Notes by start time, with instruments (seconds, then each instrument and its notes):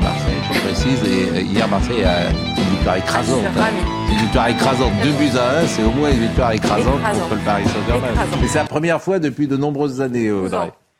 0.02 picked electric bass D2, distorted electric guitar D3, tonewheel organ B3 E4 G4 B4, electric slide guitar G5, kick, open hi-hat
0.16 electric slide guitar E5
0.27 picked electric bass G1, distorted electric guitar G2, electric slide guitar D5, kick
0.43 electric slide guitar G5
0.52 picked electric bass E1, distorted electric guitar E2, tonewheel organ B3 E4 G4 B4, electric slide guitar E5, snare, open hi-hat
0.66 electric slide guitar D5
0.78 picked electric bass D2, distorted electric guitar D3, electric slide guitar B4, kick
1.03 picked electric bass B1, distorted electric guitar B2, open hi-hat
1.28 picked electric bass E1, distorted electric guitar E2
1.54 picked electric bass G1, distorted electric guitar G2, snare, open hi-hat
1.80 picked electric bass B1, distorted electric guitar B2, kick
2.05 picked electric bass E1, distorted electric guitar E2, tonewheel organ B3 E4 G4 B4, electric slide guitar G5, kick, open hi-hat
2.20 electric slide guitar E5
2.31 picked electric bass E1, distorted electric guitar E2, electric slide guitar D5, kick
2.46 electric slide guitar G5
2.56 picked electric bass D2, distorted electric guitar D3, tonewheel organ B3 E4 G4 B4, electric slide guitar E5, snare, open hi-hat
2.71 electric slide guitar D5
2.82 picked electric bass E2, distorted electric guitar E3, kick
2.86 electric slide guitar E5
3.07 open hi-hat
3.32 picked electric bass E1, distorted electric guitar E2
3.57 picked electric bass A1, distorted electric guitar A2, snare, open hi-hat
3.83 kick
3.87 electric slide guitar B5
4.07 picked electric bass G1, distorted electric guitar G2, tonewheel organ B3 E4 G4 B4, electric slide guitar A5, kick, open hi-hat
4.25 electric slide guitar G5
4.34 picked electric bass E1, distorted electric guitar E2, electric slide guitar A5, kick
4.49 electric slide guitar G5
4.59 picked electric bass G1, distorted electric guitar G2, tonewheel organ B3 E4 G4 B4, snare, open hi-hat
4.64 electric slide guitar E5
4.75 electric slide guitar G5
4.85 electric slide guitar E5, kick
4.99 electric slide guitar D5
5.10 electric slide guitar E5, open hi-hat
5.36 electric slide guitar E5
5.60 picked electric bass A1, distorted electric guitar A2, snare, open hi-hat
5.85 picked electric bass D2, distorted electric guitar D3, kick
6.10 picked electric bass E1, distorted electric guitar E2, tonewheel organ B3 E4 G4 D5, kick, open hi-hat
6.36 picked electric bass E1, distorted electric guitar E2, kick
6.61 picked electric bass D2, distorted electric guitar D3, tonewheel organ B3 E4 G4 D5, snare, open hi-hat
6.87 picked electric bass E2, distorted electric guitar E3, kick
7.13 open hi-hat
7.39 picked electric bass E1, distorted electric guitar E2
7.64 picked electric bass A1, distorted electric guitar A2, snare, open hi-hat
7.89 kick
8.14 picked electric bass D2, distorted electric guitar D3, tonewheel organ B3 E4 G4 B4, kick, open hi-hat
8.40 picked electric bass G1, distorted electric guitar G2, electric slide guitar B5, kick
8.57 electric slide guitar A#5
8.63 tonewheel organ B3 E4 G4 A4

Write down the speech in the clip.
Marseille, je précise. Et euh, hier, Marseille, a- c'est une victoire écrasante. Ah, ravie. C'est une victoire écrasante. Deux buts à un, c'est au moins une victoire écrasante, Écrasante. contre le Paris Saint-Germain. Mais c'est la première fois depuis de nombreuses années, Audrey.